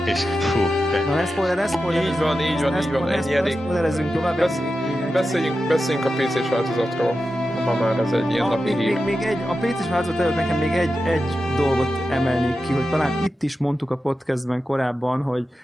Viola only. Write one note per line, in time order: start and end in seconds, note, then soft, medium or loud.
0.00 0.15 C4 medium
0.15 1.61 D4 medium
1.60 3.02 C4 medium
3.03 4.39 A3 medium
4.42 5.80 G3 medium
5.79 7.13 E3 medium
7.14 8.43 G3 medium
8.46 9.78 G3 medium
9.81 11.15 A3 medium
11.18 12.56 A#3 medium
12.59 13.06 C4 medium
13.05 13.27 A3 medium